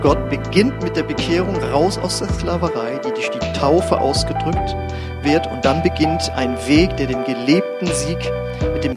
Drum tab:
HH |xxxxxxxxxxxx|xxxxxxxxxxxx|
SD |---o-----o--|---o-----o-o|
BD |o-----o----o|o-----o----o|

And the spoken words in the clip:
Gott beginnt mit der Bekehrung raus aus der Sklaverei, die durch die Taufe ausgedrückt wird. Und dann beginnt ein Weg, der dem gelebten Sieg, mit dem